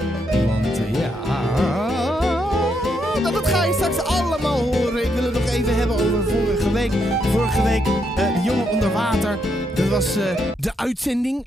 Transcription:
0.00 E2 E3 G3 C4 E4 A4 C5
0.14 D5
0.28 C2 E3 D#5
0.33 G3 C4 E4 A4
0.48 E5
0.63 G1 D3 F3 A#3 D4 G4 F5
0.80 D5
0.93 A#1 D3 F3 A#3 D4 G4 A#4
1.02 G4
1.14 F4, muted upright bass stroke
1.24 C2 C3 G3 A#3 E4 G4
1.43 A4
1.55 E2 C3 G3 A#3 E4 G4 C5
1.74 B4
1.88 F2 F3 C4 E4 A4
2.19 D2 F3 C4 E4 A4
2.50 E2 F3 C4 E4 A4
2.62 B4
2.71 A4
2.82 F2 F3 C4 E4 G4 A4
3.03 A4
3.14 D#2 D#3 A#3 C#4 G4 A#4
3.33 C5
3.44 G2 D#3 A#3 D#5
3.48 C#4 G4 A#4
3.63 C#5
3.77 F2 D#3 A#3 C#4 G4 A#4 C5
3.94 C#5
4.07 D#2 D#3 A#3 C#4 G4 D5
4.12 A#4
4.27 D#5
4.38 D2 D3 F3 C4 D4 F5
4.42 A4
4.71 E2 D3 F3 C4 D4 A4
4.88 D5, muted upright bass stroke
5.01 D2 D3 F3 C4 D4 C5
5.05 A4
5.19 A4
5.32 C2 D3 F3 C4 D4 A4 B4
5.52 G#4
5.64 B1 B2 F3 A3 D4 A4
5.85 D4
5.95 A1 B2 F3 A3 F4
5.99 D4 A4
6.14 A4
6.26 E1 E3 B3 D4 G#4
6.60 G#1 E3 B3 D4 G#4
6.76 D5
6.89 A1 E3 G3 C4 E4 A4 C5
7.01 E5
7.11 G5
7.21 B1 E3 G3 C4 E4 A4 B5
7.39 A5
7.53 C2 E3 G3 C4 E4 A4 G5
7.72 A5
7.85 D2 E3 G3 C4 E4 A4 B5
8.03 A5
8.16 E2 E3 A#3 D4 G4 G5
8.35 F5, muted upright bass stroke
8.48 G2 E3 A#3 D4 G4 E5
8.66 D#5, muted upright bass stroke
8.79 A2 E3 G3 C#4 E4 A4 C#5
8.97 E4
9.10 E2 E3 G3 C#4 E4 G4 A4
9.31 C5
9.43 D2 D3 F3 C4 D4 A4
9.73 C2 D3 F3 C4 D4
9.78 A4
9.91 B4
10.05 F2 D3 F3 C4 D4 A4 C5
10.26 D5
10.37 D2 D3 F3 C4 D4 A4 E5

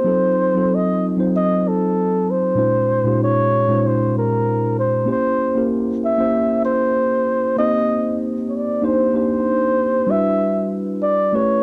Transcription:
Already playing: C5
0.04 F#3 C4 D#4 F4 A4
0.54 F#3 C4 D#4 F4 A4
0.75 D#5
1.17 F#3 C4 D#4 F4 C5
1.36 D#5
1.68 A4
2.30 C5
2.55 A#2 G#3 C#4 D#4 F4 C5
3.04 A#2 G#3 C#4 D#4 F4 G4
3.24 C#5
3.68 A#2 G#3 C#4 D#4 F4 C5
3.86 C5
4.18 A#4
4.79 C5
5.05 A#3 C#4 E4 G4 C5
5.11 C5
5.55 A#3 C#4 E4 G4 A#4
6.05 E5
6.17 A#3 C#4 E4 G4 C5
6.65 C5
7.56 A#3 C4 D#4 G4 C5 D#5
8.49 C#5
8.56 D5
8.81 A#3 D4 D#4 G4 C5
9.13 A#3 D4 D#4 G4 C5
9.17 C5
10.06 G3 D4 E4 F#4 B4
10.11 E5
11.02 D5
11.32 A3 C#4 E4 G4 B4 C#5

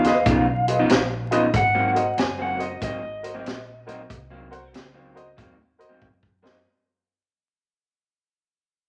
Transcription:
Already playing: D#2 F5
0.04 F4 G#4 B4 D#5, snare, closed hi-hat
0.15 muted clean electric guitar stroke
0.26 B1 C#3 F3 B3 D#4, kick, closed hi-hat
0.48 muted clean electric guitar stroke
0.68 F4 G#4 B4 D#5, closed hi-hat
0.79 C#3 F3 B3 D#4
0.89 A#1, snare, closed hi-hat
1.31 C#3 F3 B3 D#4 F4 G#4 B4 D#5, closed hi-hat
1.54 G#1 F#5, kick, closed hi-hat
1.75 G#2 F#3 A#3 C4
1.94 F#4 A#4 C5 D#5, closed hi-hat
2.17 F#1 G#5, muted clean electric guitar stroke, snare, closed hi-hat
2.39 G#2 F#3 A#3 C4 F#5
2.57 F#4 A#4 C5 D#5, closed hi-hat
2.63 D#5
2.71 muted clean electric guitar stroke
2.81 G#1 G#2 F#3 A#3 C4 D#5, kick, closed hi-hat
3.03 muted clean electric guitar stroke
3.23 F#4 A#4 C5 D#5, closed hi-hat
3.34 G#2 F#3 A#3 C4
3.46 A#1, snare, closed hi-hat
3.86 G#2 F#3 A#3 C4 F#4 A#4 C5 D#5, closed hi-hat
4.10 C2, kick, closed hi-hat
4.30 G#2 F#3 A#3 C4
4.51 F#4 A#4 C5 F#5, closed hi-hat
4.73 C#2, muted clean electric guitar stroke, snare, closed hi-hat
4.94 G#2 F#3 A#3 C4
5.15 F#4 A#4 C5 D#5, closed hi-hat
5.26 muted clean electric guitar stroke
5.37 D#2 G#2 F#3 A#3 C4, kick, closed hi-hat
5.57 muted clean electric guitar stroke
5.78 F#4 A#4 C5 D#5, closed hi-hat
5.89 G#2 F#3 A#3 C4
6.02 F#2, kick
6.23 kick
6.42 G#2 F#3 A#3 C4 F#4 A#4 C5 D#5, snare

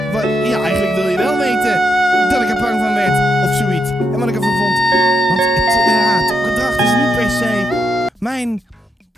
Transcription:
Already playing: D2 D3 B4 D5
0.23 A3 D4 F#4 A4 E5
0.71 D5
1.17 A3 D4 F#4 F#5
2.12 A3 D4 F#4
2.57 F#5
3.06 C#2 C#3
3.99 A#3 C#4 F#4
4.43 A#5
4.92 A#3 C#4 F#4 C#5
5.36 C#5 A#5
5.67 F5
5.85 A#3 C#4 F#4
6.30 D#5
6.78 B1 B2 G#5
7.71 B3 D#4 F#4 F5

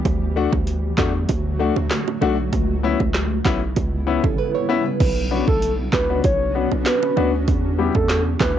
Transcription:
0.05 D2 D3 F#3 A3 F#4, kick, closed hi-hat, high bongo
0.36 A3 D4 F#4
0.53 D2, kick, high bongo
0.67 closed hi-hat
0.98 E2 A3 D4 F#4, kick, snare, clap, low bongo
1.29 D2, kick, closed hi-hat, high bongo
1.59 A3 D4 F#4
1.76 D2, high bongo
1.91 snare, clap, closed hi-hat
2.08 high bongo
2.21 B1 A3 D4 F#4, low bongo
2.53 C#2 C#3 G3 B3 E4, kick, closed hi-hat, high bongo
2.83 B3 C#4 E4
3.00 C#2, kick, high bongo
3.14 snare, clap, closed hi-hat
3.45 B1 B3 C#4 E4, kick, snare, clap, low bongo
3.76 C#2, kick, closed hi-hat, high bongo
4.07 B3 C#4 E4
4.24 A1 C#4 A4, kick, high bongo
4.38 B4
4.55 E4 C#5
4.69 B3 C#4 E4
4.85 B4
5.00 B1 B3 C#4 D4 F#4, kick, closed hi-hat, crash, high bongo
5.31 B3 C#4 D4 F#4
5.47 B1 A4, kick, high bongo
5.62 closed hi-hat
5.93 C#2 D4 E4 B4, kick, snare, clap, low bongo
6.09 B3 C#4 D4 F#4
6.24 B1 C#5, kick, closed hi-hat, high bongo
6.55 B3 C#4 D4 F#4
6.71 B1, high bongo
6.86 B4, snare, clap, closed hi-hat
7.03 high bongo
7.16 D2 B3 C#4 D4 F#4, low bongo
7.48 E2 E3 G3 B3 G4, kick, closed hi-hat, high bongo
7.78 G3 B3 E4 G4
7.95 E2 A4, kick, high bongo
8.09 snare, clap, closed hi-hat
8.40 D2 E4 G4 B4, kick, snare, clap, low bongo

